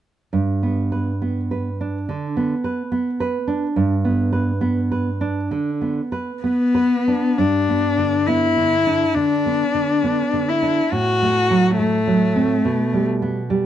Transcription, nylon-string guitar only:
0.33 2.05 G2 soft
0.63 1.11 B3 soft
0.92 1.40 B4 soft
1.22 1.69 B3 soft
1.51 1.97 B4 soft
1.81 2.26 D4 soft
2.09 2.54 D3 soft
2.37 2.82 B3 soft
2.64 3.09 B4 soft
2.92 3.37 B3 soft
3.20 3.66 B4 soft
3.47 3.94 D4 soft
3.76 5.47 G2 soft
4.05 4.51 B3 soft
4.33 4.80 B4 soft
4.61 5.09 B3 soft
4.91 5.39 B4 soft
5.21 5.69 D4 soft
5.51 6.00 D3 soft
5.81 6.31 B3 soft
6.12 6.62 B4 soft
6.44 6.95 B3 soft
6.75 7.26 B4 soft
7.08 7.39 D4 soft
7.38 9.12 G2 soft
7.69 8.16 B3 soft
7.98 8.45 D3 soft
8.28 8.75 B3 soft
8.57 9.04 D3 soft
8.87 9.33 D4 soft
9.16 9.63 D3 soft
9.46 9.93 B3 soft
9.74 10.22 D3 soft
10.04 10.51 B3 soft
10.33 10.81 D3 soft
10.62 10.92 D4 soft
10.92 12.61 A2 soft
11.22 11.68 A3 soft
11.51 11.96 F#3 soft
11.79 12.25 A3 soft
12.07 12.53 F#3 soft
12.36 12.65 C4 soft
12.65 13.65 B2 soft
12.93 13.39 G3 soft
13.22 13.65 B3 soft
13.50 13.65 G3 soft

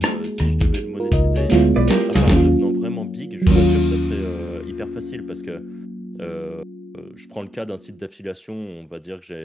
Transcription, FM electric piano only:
0.00 1.49 G#3 medium
0.00 1.51 A#3 medium
0.00 1.52 D#4 medium
0.00 1.52 F#4 medium
0.00 1.37 G#4 medium
1.00 1.12 F4 soft
1.00 1.12 A#4 medium
1.13 1.36 A#4 soft
1.13 1.35 D#5 medium
1.37 1.73 G#4 soft
1.37 1.73 C#5 medium
1.49 2.17 G#3 medium
1.49 2.18 B3 medium
1.49 2.18 E4 medium
1.49 2.19 F4 medium
2.22 2.51 F#3 medium
2.27 2.53 A#3 medium
2.32 2.56 C#4 medium
2.36 2.58 F4 medium
3.42 6.88 F#3 medium
3.47 6.91 A#3 medium
3.51 6.93 C#4 medium
3.51 6.95 F4 medium

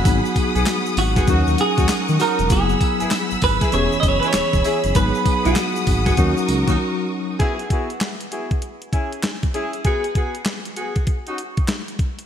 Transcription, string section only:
0.00 1.25 G#4 medium
0.00 1.24 B5 medium
0.05 3.69 F#5 medium
0.05 1.27 D#6 medium
1.28 2.49 A#4 medium
1.28 2.49 C#6 medium
1.28 2.49 D#6 medium
2.50 6.14 G#4 medium
2.50 6.14 B5 medium
2.50 4.93 E6 medium
3.73 4.94 C#5 medium
4.95 7.38 F#5 medium
4.95 7.38 D#6 medium
6.18 7.39 A#4 medium
6.18 7.39 C#6 medium

